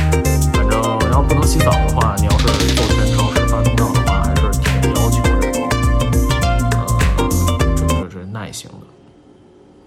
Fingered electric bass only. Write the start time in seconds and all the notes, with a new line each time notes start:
Already playing: D#2
0.24 D2
1.00 D#2
1.59 F2
1.71 D#2
2.18 D#2
2.30 D2
2.60 C2
2.89 A#1
3.36 A#1
3.95 A#1
4.07 D2
4.53 C2
4.66 C2
4.95 A#1
5.71 A#1
6.30 C2
6.42 A#1
6.89 A#1
7.01 G1
7.30 F1
7.60 D#2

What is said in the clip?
反正要是不能洗澡的话，你要是做全程始发终到的话，还是挺要求这种，呃，这个这个这个耐性的，